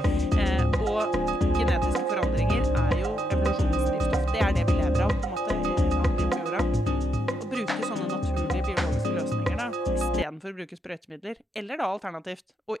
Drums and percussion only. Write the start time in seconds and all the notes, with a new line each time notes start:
0.04 kick, cross-stick, shaker
0.19 shaker
0.32 kick, high agogo, shaker
0.46 shaker
0.58 mid tom, high agogo, shaker
0.73 kick, cross-stick, shaker
0.86 low woodblock, shaker
1.00 high agogo, shaker
1.12 cross-stick, shaker
1.27 high agogo, shaker
1.41 kick, shaker
1.54 high agogo, shaker
1.68 kick, cross-stick, shaker
1.82 high agogo, shaker
1.95 cross-stick, low woodblock, shaker
2.09 high agogo, shaker
2.23 cross-stick, shaker
2.37 mid tom, shaker
2.50 kick, high agogo, shaker
2.64 shaker
2.77 mid tom, high agogo, shaker
2.91 kick, cross-stick, shaker
3.04 low woodblock, shaker
3.18 high agogo, shaker
3.31 shaker
3.45 cross-stick, high agogo, shaker
3.59 kick, shaker
3.73 high agogo, shaker
3.86 shaker
4.00 high agogo, shaker
4.13 cross-stick, low woodblock, shaker
4.28 high agogo, shaker
4.41 kick, cross-stick, shaker
4.55 mid tom, shaker
4.68 kick, high agogo, shaker
4.82 shaker
4.95 mid tom, high agogo, shaker
5.09 kick, cross-stick, shaker
5.23 low woodblock, shaker
5.37 high agogo, shaker
5.49 cross-stick, shaker
5.63 high agogo, shaker
5.77 kick, shaker
5.91 high agogo, shaker
6.04 kick, cross-stick, shaker
6.18 high agogo, shaker
6.32 cross-stick, low woodblock, shaker
6.46 high agogo, shaker
6.59 cross-stick, shaker
6.74 mid tom, shaker
6.86 high agogo, shaker
7.01 shaker
7.13 mid tom, high agogo, shaker
7.28 cross-stick, shaker
7.41 shaker
7.55 high agogo, shaker
7.67 clap, shaker
7.82 cross-stick, high agogo, shaker
7.96 shaker
8.09 high agogo, shaker
8.23 shaker
8.36 high agogo, shaker
8.50 cross-stick, low woodblock, shaker
8.64 high agogo, shaker
8.77 cross-stick, clap, open hi-hat, shaker
8.92 mid tom, shaker
9.05 high agogo, shaker
9.19 shaker
9.31 mid tom, high agogo, shaker
9.46 cross-stick, shaker
9.59 shaker
9.73 high agogo, shaker
9.85 shaker
10.00 high agogo, shaker
10.14 shaker